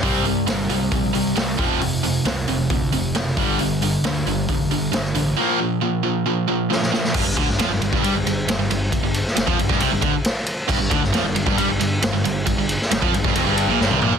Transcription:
<<
  \new Staff \with { instrumentName = "Distorted electric guitar" } { \clef bass \time 4/4 \key bes \major \tempo 4 = 135 <c g c'>8 <c g>8 <c g>8 <c g>8 <c g>8 <c g>8 <c g>8 <f, c f>8 | <f, c>8 <f, c>8 <f, c>8 <f, c>8 <f, c>8 <f, c>8 <f, c>8 <g, d g>8 | <g, d>8 <g, d>8 <g, d>8 <g, d>8 <g, d>8 <g, d>8 <g, d>8 <g, d>8 | <bes, f bes>8 <bes, f>8 <bes, f>8 <bes, f>8 <bes, f>8 <bes, f>8 <bes, f>8 <bes, f>8 |
\key g \minor g,16 g,16 d16 g,16 f16 g,16 g,16 g,16 g16 g,16 g,8 g,16 g,16 g,8 | g,16 g,8 r16 g,16 f16 g,16 g,16 c16 g,16 d16 r4 r16 | g,16 g,16 d16 g,16 f16 g,16 g,16 g,16 g16 g,16 g,8 g,16 g,16 g,8 | g,16 g,8 r16 g,16 f16 g,16 g,16 f,16 g,8 bes,16 g,16 c16 bes,8 | }
  \new Staff \with { instrumentName = "Overdriven electric guitar" } { \clef bass \time 4/4 \key bes \major <c g c'>8 <c g>8 <c g>8 <c g>8 <c g>8 <c g>8 <c g>8 <f, c f>8 | <f, c>8 <f, c>8 <f, c>8 <f, c>8 <f, c>8 <f, c>8 <f, c>8 <g, d g>8 | <g, d>8 <g, d>8 <g, d>8 <g, d>8 <g, d>8 <g, d>8 <g, d>8 <g, d>8 | <bes, f bes>8 <bes, f>8 <bes, f>8 <bes, f>8 <bes, f>8 <bes, f>8 <bes, f>8 <bes, f>8 |
\key g \minor g,16 g,16 d16 g,16 f16 g,16 g,16 g,16 g16 g,16 g,8 g,16 g,16 g,8 | g,16 g,8 r16 g,16 f16 g,16 g,16 c16 g,16 d16 r4 r16 | g,16 g,16 d16 g,16 f16 g,16 g,16 g,16 g16 g,16 g,8 g,16 g,16 g,8 | g,16 g,8 r16 g,16 f16 g,16 g,16 f,16 g,8 bes,16 g,16 c16 bes,8 | }
  \new Staff \with { instrumentName = "Picked electric bass" } { \clef bass \time 4/4 \key bes \major c,4 g,,8 c,8 bes,,8 c,8 c,8 f,,8 | f,,4 c,8 f,,8 d,8 f,,8 fis,,8 g,,8 | g,,4 d,8 g,,8 f,,8 g,,8 g,,8 a,,8 | r1 |
\key g \minor g,,16 g,,16 d,16 g,,16 f,16 g,,16 g,,16 g,,16 g,16 g,,16 g,,8 g,,16 g,,16 g,,8 | g,,16 g,,8 r16 g,,16 f,16 g,,16 g,,16 c,16 g,,16 d,16 r4 r16 | g,,16 g,,16 d,16 g,,16 f,16 g,,16 g,,16 g,,16 g,16 g,,16 g,,8 g,,16 g,,16 g,,8 | g,,16 g,,8 r16 g,,16 f,16 g,,16 g,,16 f,,16 g,,8 bes,,16 g,,16 c,16 bes,,8 | }
  \new DrumStaff \with { instrumentName = "Drums" } \drummode { \time 4/4 <hho bd>8 hho8 <hho sn>8 hho8 <hho bd>8 hho8 <hho sn>8 <hho bd>8 | hho8 hho8 <hho sn>8 hho8 <hho bd>8 hho8 <hho sn>16 sn16 <hho bd>8 | hho8 hho8 <hho sn>8 hho8 <hho bd>8 hho8 <hho sn>16 sn16 hho8 | r4 r4 r4 sn16 sn16 sn16 sn16 |
<cymc bd>8 <bd cymr>16 sn16 <cymr sn>8 cymr16 <bd sn>16 cymr8 cymr8 <cymr sn>8 cymr8 | <bd cymr>8 cymr16 sn16 <cymr sn>16 bd16 cymr16 <bd sn>16 cymr8 <bd cymr>8 <cymr sn>8 cymr8 | <cymc bd>8 <bd cymr>16 sn16 <cymr sn>8 cymr16 <bd sn>16 cymr8 cymr8 <cymr sn>8 cymr8 | <bd cymr>8 cymr16 sn16 <cymr sn>16 bd16 cymr16 <bd sn>16 cymr8 cymr8 sn16 tommh16 toml16 tomfh16 | }
>>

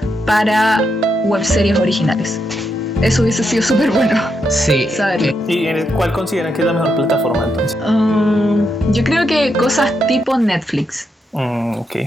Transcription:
<<
  \new Staff \with { instrumentName = "Five-string banjo" } { \time 3/4 \key a \minor \tempo 4 = 123 r4. c''8 e''4 | d''8 c''2 r8 | r4. c''8 e''4 | d''8 c''2 r8 |
r4. c''8 e''8 e''8 | d''8 c''2 r8 | r4. c''8 d''8 e''8 | }
  \new Staff \with { instrumentName = "Steel-string acoustic guitar" } { \time 3/4 \key a \minor << { a8 e'8 c'8 a4 c'8 | a8 e'8 c'8 a4 c'8 | <f a c' f'>8 f'8 c'8 a4. | d'8 f'8 f'8 d'4. |
a8 e'8 c'8 a4 c'8 | a8 e'8 c'8 a4. | a8 f'8 c'8 a4 c'8 | } \\ { a,4. e4. | a,4. e4. | f,4. f8 b,8 c8 | d4. a8 c8 b,8 |
a,4. e4. | a,4. e8 a,8 g,8 | f,4. f4. | } >> }
  \new Staff \with { instrumentName = "Upright bass" } { \clef bass \time 3/4 \key a \minor a,,8 r2 r8 | e,8 r2 r8 | f,,8 r2 r8 | d,8 r2 r8 |
a,,8 r2 r8 | e,8 r2 r8 | f,,8 r2 r8 | }
>>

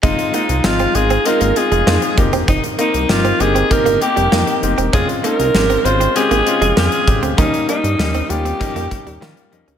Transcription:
<<
  \new Staff \with { instrumentName = "Alto saxophone" } { \time 4/4 \key f \minor \tempo 4 = 98 ees'8 ees'8 f'8 aes'8 bes'8 aes'4 r8 | ees'8 ees'8 f'8 aes'8 bes'8 g'4 r8 | aes'8 bes'4 c''8 aes'4 aes'8. r16 | ees'8 ees'4 g'2 r8 | }
  \new Staff \with { instrumentName = "Grand piano" } { \time 4/4 \key f \minor <aes c' ees' f'>8 <aes c' ees' f'>8 <aes c' ees' f'>8 <aes c' ees' f'>8 <aes c' ees' f'>8 <aes c' ees' f'>8 <aes c' ees' f'>8 <bes c' ees' g'>8~ | <bes c' ees' g'>8 <bes c' ees' bes'>8 <bes c' ees' g'>8 <bes c' ees' g'>8 <bes c' ees' g'>8 <bes c' ees' g'>8 <bes c' ees' g'>8 <bes c' ees' g'>8 | <aes c' des' f'>8 <aes c' des' ees'>8 <aes c' des' g'>8 <aes c' des' f'>8 <aes c' des' g'>8 <aes c' des' f'>8 <aes c' des' f'>8 <aes c' des' g'>8 | <g bes des' ees'>8 <g bes des' ees'>8 <g bes des' ees'>8 <g bes des' f'>8 <g bes des' ees'>8 <g bes des' ees'>8 <g bes des' f'>8 <g bes des' ees'>8 | }
  \new Staff \with { instrumentName = "Clean electric guitar" } { \time 4/4 \key f \minor aes16 r16 bes16 r8 c'16 r16 c'16 r16 bes16 r16 aes16 bes16 r8 c'16 | c'16 r16 bes16 r8 c'16 r16 c'16 r16 bes16 r16 g16 bes16 r8 c'16 | des'16 r16 bes16 r8 c'16 r16 c'16 r16 bes16 r16 aes16 bes16 r8 c'16 | ees'16 r16 bes16 r8 c'16 r16 c'16 r16 bes16 r16 g16 bes16 r8 des'16 | }
  \new Staff \with { instrumentName = "Analog synth bass" } { \clef bass \time 4/4 \key f \minor f,,16 r8 c,16 aes,,8 aes,,8 r16 aes,,16 r16 f,,16 f,16 r16 f,,16 e,,16 | f,,16 r8 c,16 g,,8 g,,8 r16 g,,16 r16 f,,16 f,16 r16 f,,16 e,,16 | f,,16 r8 c,16 aes,,8 aes,,8 r16 aes,,16 r16 f,,16 f,16 r16 aes,,16 d,16 | ees,16 r8 g,16 ees,8 ees,8 r16 f,16 r16 ees,16 ees16 r16 f,16 d,16 | }
  \new DrumStaff \with { instrumentName = "Drums" } \drummode { \time 4/4 <hh bd>16 hh16 hh16 hh16 sn16 hh16 hh16 hh16 hh16 hh16 hh16 hh16 sn16 hh16 <hh bd>16 hh16 | <hh bd>16 hh16 hh16 hh16 sn16 hh16 hh16 hh16 <hh bd>16 hh16 hh16 hh16 sn16 hh16 hh16 hh16 | <hh bd>16 hh16 hh16 hh16 sn16 hh16 hh16 hh16 hh16 hh16 hh16 hh16 sn16 hh16 <hh bd>16 hh16 | <hh bd>16 hh16 hh16 hh16 sn16 hh16 hh16 hh16 <hh bd>16 hh16 <hh bd>16 hh16 sn16 hh16 hh16 hh16 | }
>>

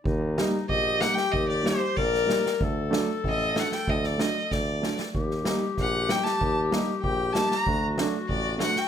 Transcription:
<<
  \new Staff \with { instrumentName = "Violin" } { \time 2/4 \tempo 4 = 95 r4 ees''8 fis''16 g''16 | ees''16 d''16 c''8 d''8. r16 | r4 ees''8 fis''16 g''16 | ees''16 d''16 ees''8 d''8. r16 |
r4 fis''8 g''16 a''16~ | a''16 r8. g''8 a''16 bes''16~ | bes''16 r8. d''8 fis''16 g''16 | }
  \new Staff \with { instrumentName = "Clarinet" } { \time 2/4 ees'4 g'4~ | g'4 bes'4 | a'2~ | a'4. r8 |
g'2~ | g'4 g'4 | fis'2 | }
  \new Staff \with { instrumentName = "Upright piano" } { \time 2/4 r8 <g bes ees'>16 r8. <g bes ees'>16 r16 | r8 <g bes ees'>16 r8. <g bes ees'>16 r16 | r8 <fis a d'>16 r8. <fis a d'>16 r16 | r8 <fis a d'>16 r8. <fis a d'>16 r16 |
r8 <g bes ees'>16 r8. <g bes ees'>16 r16 | r8 <g bes ees'>16 r8. <g bes ees'>16 r16 | r8 <fis a d'>16 r8. <fis a d'>16 r16 | }
  \new Staff \with { instrumentName = "Tuba" } { \clef bass \time 2/4 ees,4 bes,,4 | ees,4 bes,,4 | d,4 a,,4 | d,4 d,4 |
ees,4 bes,,4 | ees,4 bes,,4 | d,4 a,,4 | }
  \new DrumStaff \with { instrumentName = "Drums" } \drummode { \time 2/4 bd8 sn8 bd8 sn16 sn16 | bd8 sn8 bd16 sn16 sn16 sn16 | bd8 sn8 bd8 sn16 sn16 | bd16 sn16 sn8 <bd sn>8 sn16 sn16 |
bd16 sn16 sn8 <bd sn>8 sn16 sn16 | bd8 sn8 bd8 sn16 sn16 | bd8 sn8 bd8 sn16 sn16 | }
>>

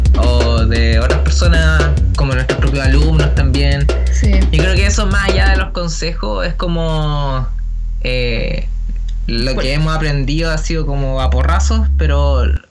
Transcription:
<<
  \new Staff \with { instrumentName = "Sub bass" } { \clef bass \time 4/4 \key cis \minor \tempo 4 = 172 cis,8. cis,8. fis,8 cis,2 | cis,8. cis,8. fis,8 gis,,16 r4. r16 | b,,8. b,,8. dis,8 b,,2 | b,,8. b,,8. dis,8 fis,,8. b,,4~ b,,16 |
e,,1~ | e,,1~ | e,,1~ | e,,1 |
cis,1 | }
  \new DrumStaff \with { instrumentName = "Drums" } \drummode { \time 4/4 <hh bd>16 sn16 <hh sn>8 <hh sn>8 <hh bd>8 <hh sn>8 <hh bd>16 hh16 <hh sn>8 hh16 hh16 | <hh bd>16 sn16 hh8 <hh sn>8 <hh bd>8 hh8 <hh bd>16 hh16 <hh sn>16 bd16 <hh sn>16 hh16 | <hh bd>16 sn16 <hh sn>8 <hh sn>8 <hh bd>8 <hh sn>8 <hh bd>16 hh16 <hh sn>8 hh16 hh16 | <hh bd>16 sn16 <hh sn>8 <hh sn>16 hh16 <hh bd>8 hh8 <hh bd>16 hh16 <hh sn>16 bd16 <hh sn>16 <hh sn>16 |
r4 r4 r4 r4 | r4 r4 r4 r4 | r4 r4 r4 r4 | r4 r4 r4 r4 |
r4 r4 r4 r4 | }
>>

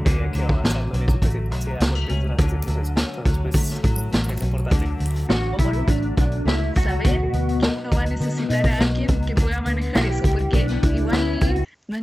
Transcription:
<<
  \new Staff \with { instrumentName = "Clean electric guitar" } { \time 4/4 \key d \major \tempo 4 = 103 r1 | r1 | r4 fis'8 e'8 d'8 d'8 e'8 fis'8~ | fis'4 r2. |
r4 g'4 d'4 e'8 fis'8 | }
  \new Staff \with { instrumentName = "Nylon-string guitar" } { \time 4/4 \key d \major <d cis'>8 fis8 cis'8 fis8 a8 fis8 g16 a16 cis'8 | <d cis'>8 fis8 cis'8 fis8 a8 fis8 a8 cis'8 | d8 a8 cis'8 fis8 a8 cis'8 a8 fis8 | b,8 b8 dis'8 fis8 b8 dis'8 b8 fis8 |
d8 b8 e'8 g8 a16 b16 e'8 b8 g8 | }
  \new Staff \with { instrumentName = "Fingered electric bass" } { \clef bass \time 4/4 \key d \major d,8 d,8 a,,8 b,,8 a,,8 b,,8 cis,8 cis,8 | d,8 d,8. r16 d,8 d8 a,8 a,,8 b,,8 | d,8 d,8 a,,8 b,,8 a,,8 b,,8 cis,8 cis,8 | d,8 d,8. r16 d,8 d8 b,8 b,,8 cis,8 |
d,8 d,8 b,,8 cis,8 b,,8 cis,8 d,8 cis,8 | }
  \new DrumStaff \with { instrumentName = "Drums" } \drummode { \time 4/4 <hh bd>8 hh16 bd16 <hh sn>8 hh16 bd16 <hh bd>8 hh8 <hh sn>8 hh8 | <hh bd>8 hh8 <hh sn>8 <hh bd>8 <hh bd>16 sn16 <hh bd>8 <hh sn>8 hh8 | <hh bd>16 hh16 hh16 hh16 sn8 <hh bd>16 hh16 <hh bd>16 hh16 <hh bd>16 hh16 sn8 <hh bd>16 hh16 | <hh bd>8 hh16 hh16 sn8 <hh bd>16 hh16 hh16 sn16 hh16 <hh bd>16 sn8 <hh bd>16 hh16 |
<hh bd>8 hh16 hh16 sn8 <hh bd>16 hh16 <hh bd>16 <hh sn>16 <hh bd>16 hh16 sn8 <hh bd>16 hh16 | }
>>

